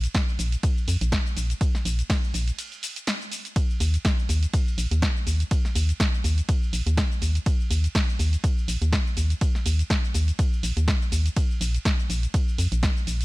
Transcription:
0.04 closed hi-hat, cabasa
0.15 kick, snare, closed hi-hat, ride, cabasa
0.29 cabasa
0.39 fm bass A#1, open hi-hat, cabasa
0.52 closed hi-hat, cabasa
0.63 kick, closed hi-hat, ride, cabasa
0.78 cabasa
0.88 fm bass F2, open hi-hat, cabasa
1.01 fm bass A#1, closed hi-hat, cabasa
1.12 kick, snare, closed hi-hat, ride, cabasa
1.26 cabasa
1.37 fm bass A#1, open hi-hat, cabasa
1.50 closed hi-hat, cabasa
1.61 kick, closed hi-hat, ride, cabasa
1.75 snare, cabasa
1.85 fm bass A#1, open hi-hat, cabasa
1.99 closed hi-hat, cabasa
2.10 kick, snare, closed hi-hat, ride, cabasa
2.24 cabasa
2.34 fm bass A#1, open hi-hat, cabasa
2.48 closed hi-hat, cabasa
2.59 closed hi-hat, ride, cabasa
2.72 closed hi-hat, cabasa
2.83 open hi-hat, cabasa
2.96 closed hi-hat, cabasa
3.07 snare, closed hi-hat, ride, cabasa
3.21 cabasa
3.32 open hi-hat, cabasa
3.45 closed hi-hat, cabasa
3.56 kick, closed hi-hat, ride, cabasa
3.70 cabasa
3.80 fm bass D#2, open hi-hat, cabasa
3.94 closed hi-hat, cabasa
4.05 kick, snare, closed hi-hat, ride, cabasa
4.19 cabasa
4.29 fm bass D#2, open hi-hat, cabasa
4.43 closed hi-hat, cabasa
4.53 kick, closed hi-hat, ride, cabasa
4.68 cabasa
4.78 fm bass A#1, open hi-hat, cabasa
4.91 fm bass D#2, closed hi-hat, cabasa
5.02 kick, snare, closed hi-hat, ride, cabasa
5.17 cabasa
5.27 fm bass D#2, open hi-hat, cabasa
5.40 closed hi-hat, cabasa
5.51 kick, closed hi-hat, ride, cabasa
5.65 snare, cabasa
5.75 fm bass D#2, open hi-hat, cabasa
5.89 closed hi-hat, cabasa
6.00 kick, snare, closed hi-hat, ride, cabasa
6.14 cabasa
6.24 fm bass D#2, open hi-hat, cabasa
6.38 closed hi-hat, cabasa
6.49 kick, closed hi-hat, ride, cabasa
6.63 cabasa
6.73 fm bass A#1, open hi-hat, cabasa
6.87 fm bass D#2, closed hi-hat, cabasa
6.97 kick, snare, closed hi-hat, ride, cabasa
7.12 cabasa
7.22 fm bass D#2, open hi-hat, cabasa
7.35 closed hi-hat, cabasa
7.46 kick, closed hi-hat, ride, cabasa
7.61 cabasa
7.71 fm bass D#2, open hi-hat, cabasa
7.84 closed hi-hat, cabasa
7.95 kick, snare, closed hi-hat, ride, cabasa
8.09 cabasa
8.19 fm bass D#2, open hi-hat, cabasa
8.33 closed hi-hat, cabasa
8.44 kick, closed hi-hat, ride, cabasa
8.58 cabasa
8.68 fm bass A#1, open hi-hat, cabasa
8.82 fm bass D#2, closed hi-hat, cabasa
8.93 kick, snare, closed hi-hat, ride, cabasa
9.07 cabasa
9.17 fm bass D#2, open hi-hat, cabasa
9.30 closed hi-hat, cabasa
9.41 kick, closed hi-hat, ride, cabasa
9.55 snare, cabasa
9.66 fm bass D#2, open hi-hat, cabasa
9.79 closed hi-hat, cabasa
9.90 kick, snare, closed hi-hat, ride, cabasa
10.04 cabasa
10.14 fm bass D#2, open hi-hat, cabasa
10.28 closed hi-hat, cabasa
10.39 kick, closed hi-hat, ride, cabasa
10.53 cabasa
10.63 fm bass A#1, open hi-hat, cabasa
10.77 fm bass D#2, closed hi-hat, cabasa
10.88 kick, snare, closed hi-hat, ride, cabasa
11.02 cabasa
11.12 fm bass D#2, open hi-hat, cabasa
11.26 closed hi-hat, cabasa
11.36 kick, closed hi-hat, ride, cabasa
11.51 cabasa
11.61 fm bass A#1, open hi-hat, cabasa
11.74 closed hi-hat, cabasa
11.85 kick, snare, closed hi-hat, ride, cabasa
12.00 cabasa
12.10 fm bass A#1, open hi-hat, cabasa
12.23 closed hi-hat, cabasa
12.34 kick, closed hi-hat, ride, cabasa
12.48 cabasa
12.58 fm bass F2, open hi-hat, cabasa
12.72 fm bass A#1, closed hi-hat, cabasa
12.83 kick, snare, closed hi-hat, ride, cabasa
12.97 cabasa
13.07 fm bass A#1, open hi-hat, cabasa
13.21 closed hi-hat, cabasa

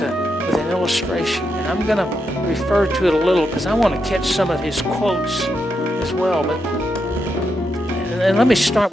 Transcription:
Already playing: upright bass F#2
0.09 trumpet D#5, high bongo, high conga, long guiro
0.17 upright piano G#3 A#3 C#4 F4
0.25 high bongo, high timbale
0.40 trumpet C#5, high bongo, high conga, high timbale, low timbale, short guiro, claves
0.48 upright piano G#3 A#3 C#4 F4
0.56 upright bass F#2, trumpet A#4, high bongo, high conga, short guiro
0.71 high bongo, high conga, high timbale, long guiro
0.79 upright piano G#3 A#3 C#4 F4
0.87 high bongo, high conga, high timbale, claves
1.03 upright bass D#2, high bongo, low bongo, high conga, low timbale, short guiro
1.10 upright piano G#3 A#3 C#4 F4
1.18 trumpet G#4, high timbale, short guiro
1.33 trumpet F#4, high bongo, high conga, high timbale, long guiro, claves
1.42 upright piano F#3 A#3 C#4 F4
1.50 trumpet F#4, high bongo
1.65 high bongo, high conga, high timbale, low timbale, short guiro
1.73 upright piano F#3 A#3 C#4 F4
1.81 upright bass D2, trumpet A4, high bongo, high conga, high timbale, short guiro, claves
1.97 high bongo, high conga, long guiro
2.04 upright piano F#3 A3 C4 E4
2.12 upright bass D2, high timbale
2.28 upright bass C#2, high bongo, low bongo, high conga, low timbale, short guiro, claves
2.35 upright piano F#3 A3 C4 E4
2.43 high bongo, high conga, low timbale, short guiro
2.59 trumpet C#5, high bongo, high conga, long guiro
2.67 upright piano F3 G#3 C4 D#4
2.75 high bongo, high timbale
2.90 trumpet C5, high bongo, high conga, high timbale, low timbale, short guiro, claves
2.98 upright piano F3 G#3 C4 D#4
3.05 upright bass G#1, trumpet A#4, high bongo, high conga, short guiro
3.21 high bongo, high conga, high timbale, long guiro
3.28 upright piano F3 G#3 C4 D#4
3.37 high bongo, high conga, high timbale, claves
3.52 upright bass F#1, high bongo, low bongo, high conga, low timbale, short guiro
3.60 upright piano F3 G#3 C4 D#4
3.68 trumpet G#4, high timbale, short guiro
3.84 trumpet F#4, high bongo, high conga, high timbale, long guiro, claves
3.90 upright piano G3 A#3 C#4 E4
4.00 trumpet F#4, high bongo, high conga
4.15 high bongo, high conga, high timbale, low timbale, short guiro
4.22 upright piano G3 A#3 C#4 F#4
4.30 upright bass C#2, trumpet G4, high bongo, high conga, high timbale, short guiro, claves
4.46 high bongo, high conga, long guiro
4.54 upright piano G3 A#3 C#4 E4
4.62 upright bass C#2, high conga, high timbale
4.77 upright bass B1, high bongo, low bongo, high conga, high timbale, low timbale, short guiro, claves
4.85 upright piano G3 A#3 C#4 G4
4.93 high bongo, high conga, high timbale, short guiro
5.08 trumpet D#5, high bongo, high conga, long guiro
5.15 upright piano F#3 A#3 C#4 D#4
5.23 high bongo, high conga, high timbale
5.39 trumpet C#5, high bongo, high conga, high timbale, low timbale, short guiro, claves
5.47 upright piano F#3 A#3 C#4 D#4
5.54 upright bass B2, trumpet A#4, high bongo, high conga, short guiro
5.71 high bongo, high timbale, long guiro
5.78 upright piano F#3 A#3 C#4 D#4
5.86 high bongo, high timbale, claves
6.01 upright bass F2, high bongo, low bongo, high conga, low timbale, short guiro
6.09 upright piano F#3 A#3 C#4 F#4, trumpet F#4
6.17 trumpet G#4, high timbale, short guiro
6.32 high bongo, high conga, high timbale, long guiro, claves
6.40 upright piano F3 G#3 B3 D#4, high timbale
6.49 trumpet B4, high bongo, high conga
6.54 high timbale
6.64 trumpet G#4, high bongo, high conga, high timbale, short guiro
6.71 upright piano F3 G#3 B3 D#4, low timbale
6.79 upright bass A#1, trumpet A#4, high bongo, high conga, short guiro, claves
6.95 high bongo, low timbale, long guiro
7.03 upright piano F#3 G#3 D4 F4
7.10 upright bass D2, high conga
7.17 low timbale
7.26 upright bass D#2, low bongo, high conga, low timbale, short guiro, claves
7.34 upright piano F#3 G#3 D4 F4, low timbale
7.42 low bongo, high conga, short guiro
7.48 low timbale
7.58 upright piano F#3 A#3 C#4 F4, high conga, long guiro
7.67 upright piano F#3 A#3 C#4 F4
7.73 trumpet G#4, high conga, high timbale
7.88 upright piano F#3 A#3 C#4 F4, trumpet F#4, high conga, high timbale, low timbale, short guiro, claves
8.04 upright bass A#1, high conga, short guiro
8.20 high timbale, long guiro
8.27 upright piano F#3 A#3 C#4 F4
8.36 upright piano F#3 A#3 C#4 F4, high timbale, claves
8.51 upright bass D2, high conga, low timbale, short guiro
8.66 upright piano F#3 A#3 C#4 G#4, high timbale, short guiro

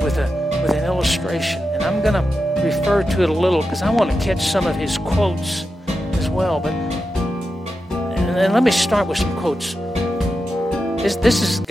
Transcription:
Already playing: nylon-string guitar E3 A3 C4
0.00 upright bass C2, nylon-string guitar C3, kick, closed hi-hat
0.06 vibraphone C5
0.26 closed hi-hat
0.30 vibraphone D5
0.51 upright bass C2, nylon-string guitar E3 A3 C4, cross-stick, closed hi-hat
0.78 vibraphone E5, kick, closed hi-hat
1.02 nylon-string guitar F2 E3 A3 C4, upright bass F2, kick, cross-stick, closed hi-hat
1.28 closed hi-hat
1.32 vibraphone E5
1.54 closed hi-hat
1.59 vibraphone D5
1.80 upright bass C2, nylon-string guitar E3 A3 C4, kick, cross-stick, closed hi-hat
2.05 upright bass C2, nylon-string guitar C3, kick, closed hi-hat
2.10 vibraphone C5
2.31 vibraphone D5, closed hi-hat
2.56 upright bass C2, nylon-string guitar E3 A3 C4, closed hi-hat
2.83 vibraphone E5, kick, cross-stick, closed hi-hat
3.06 nylon-string guitar F2 D#3 G#3 C4, upright bass F2, kick, closed hi-hat
3.34 vibraphone G#5, closed hi-hat
3.60 vibraphone G5, cross-stick, closed hi-hat
3.83 upright bass G#1, nylon-string guitar D#3 G#3 C4, kick, closed hi-hat
4.09 upright bass G#1, nylon-string guitar F2, kick, closed hi-hat
4.14 vibraphone F5
4.36 vibraphone G5, closed hi-hat
4.60 upright bass G#1, nylon-string guitar D#3 G#3 C4, cross-stick, closed hi-hat
4.86 vibraphone G#5, kick, closed hi-hat
5.10 nylon-string guitar F2 D#3 G#3 C4, upright bass F2, kick, cross-stick, closed hi-hat
5.37 closed hi-hat
5.62 closed hi-hat
5.87 upright bass G#1, nylon-string guitar D#3 G#3 C4, vibraphone C#5, kick, cross-stick, closed hi-hat
6.12 upright bass G#1, nylon-string guitar F2, kick, closed hi-hat
6.18 vibraphone D#5
6.39 vibraphone F5, closed hi-hat
6.64 upright bass G#1, nylon-string guitar D#3 G#3 C4, closed hi-hat
6.90 kick, cross-stick, closed hi-hat
7.14 upright bass F2, nylon-string guitar F3 A#3 C#4 G4, kick, closed hi-hat
7.41 closed hi-hat
7.66 cross-stick, closed hi-hat
7.90 upright bass F2, nylon-string guitar A#3 C#4 G4, vibraphone E5, kick, closed hi-hat
8.17 upright bass F2, nylon-string guitar F3, kick, closed hi-hat
8.21 vibraphone F5
8.42 vibraphone G5, closed hi-hat
8.67 upright bass F2, nylon-string guitar A#3 C#4 G4, cross-stick, closed hi-hat
8.93 kick, closed hi-hat
9.19 upright bass F2, nylon-string guitar F3 A#3 C#4 G4, kick, cross-stick, closed hi-hat
9.45 closed hi-hat
9.70 closed hi-hat
9.74 vibraphone F4 A#4 C#5 F5
9.95 upright bass F2, nylon-string guitar A#3 C#4 G4, kick, cross-stick, closed hi-hat
10.20 upright bass F2, nylon-string guitar F3, kick, closed hi-hat
10.47 vibraphone G4 A#4 C#5 G5, closed hi-hat
10.71 upright bass F2, nylon-string guitar A#3 C#4 G4, closed hi-hat
10.77 vibraphone E4 E5
10.97 vibraphone F4 C#5 F5, kick, cross-stick, closed hi-hat
11.01 vibraphone A#4
11.22 upright bass G2, nylon-string guitar G2 F3 A#3 D4, kick, closed hi-hat
11.48 closed hi-hat

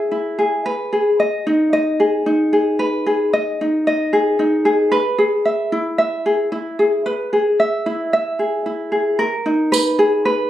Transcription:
Already playing: ukulele E4 G#4 E5
0.11 ukulele E4
0.39 ukulele G#4
0.66 ukulele B4
0.93 ukulele G#4
1.20 ukulele D#5
1.47 ukulele D#4
1.73 ukulele D#5
2.00 ukulele G#4
2.26 ukulele D#4
2.53 ukulele G#4
2.79 ukulele B4
3.06 ukulele G#4
3.33 ukulele D#5
3.61 ukulele D#4
3.87 ukulele D#5
4.13 ukulele G#4
4.39 ukulele D#4
4.65 ukulele G#4
4.92 ukulele B4
5.18 ukulele G#4
5.45 ukulele E5
5.72 ukulele E4
5.98 ukulele E5
6.26 ukulele G#4
6.52 ukulele E4
6.79 ukulele G#4
7.06 ukulele B4
7.33 ukulele G#4
7.60 ukulele E5
7.86 ukulele E4
8.13 ukulele E5
8.39 ukulele G#4
8.66 ukulele E4
8.92 ukulele G#4
9.19 ukulele A#4
9.46 ukulele D#4
9.72 ukulele B4, tambourine
9.99 ukulele G#4
10.25 ukulele B4

